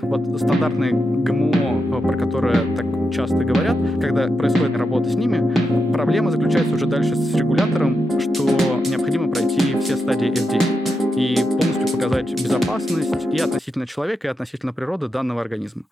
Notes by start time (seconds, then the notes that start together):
0.03 A#2 G#3 C4 C#4 F4
0.40 A#2 G#3 C4 C#4 F4
0.52 snare
0.91 A#2 G#3 C4 C#4 F4
1.29 A#2 G#3 C4 C#4 F4
1.53 snare
1.67 F2 G#3 C4 D#4 G4
2.04 F2 G#3 C4 D#4 G4
2.42 F2 G#3 C4 D#4 G4
2.54 snare
2.93 F2 G#3 C4 D#4 G4
3.30 F2 G#3 C4 D#4 G4
3.55 snare
3.68 F2 G#3 C4 D#4 G4
4.05 A#2 G#3 C4 C#4 F4
4.43 A#2 G#3 C4 C#4 F4
4.55 snare
4.94 A#2 G#3 C4 C#4 F4
5.31 A#2 G#3 C4 C#4 F4
5.56 snare
5.69 A#2 G#3 C4 C#4 F4
6.07 D#3 G#3 A#3 C#4 F4
6.45 D#3 G#3 A#3 C#4 F4
6.57 snare
6.96 D#3 G#3 A#3 C#4 F4
7.33 D#3 G#3 A#3 C#4 F4
7.58 snare
7.71 D#3 G#3 A#3 C#4 F4
8.09 G#3 C4 C#4 F4, shaker
8.35 open hi-hat, shaker
8.47 G#3 C4 C#4 F4, snare, shaker
8.59 snare, shaker
8.85 open hi-hat, shaker
8.98 G#3 C4 C#4 F4, shaker
9.11 shaker
9.35 G#3 C4 C#4 F4, open hi-hat, shaker
9.49 shaker
9.59 snare, shaker
9.73 G#3 C4 D#4 G4
9.85 open hi-hat, shaker
9.99 shaker
10.10 G#3 C4 D#4 G4, shaker
10.36 open hi-hat, shaker
10.48 G#3 C4 D#4 G4, shaker
10.60 snare, shaker
10.86 snare, open hi-hat, shaker
10.99 G#3 C4 D#4 G4, shaker
11.12 shaker
11.36 G#3 C4 D#4 G4, open hi-hat, shaker
11.51 shaker
11.61 snare, shaker
11.74 G#3 C4 D#4 G4
11.87 open hi-hat, shaker
12.01 shaker
12.11 G#3 C4 C#4 F4, kick, shaker
12.37 open hi-hat, shaker
12.50 G#3 C4 C#4 F4, snare, shaker
12.62 kick, snare, shaker
12.88 open hi-hat, shaker
13.01 G#3 C4 C#4 F4, shaker
13.12 G#3 C4 C#4 F4, kick, shaker
13.38 open hi-hat, shaker
13.51 G#3 C4 C#4 F4, shaker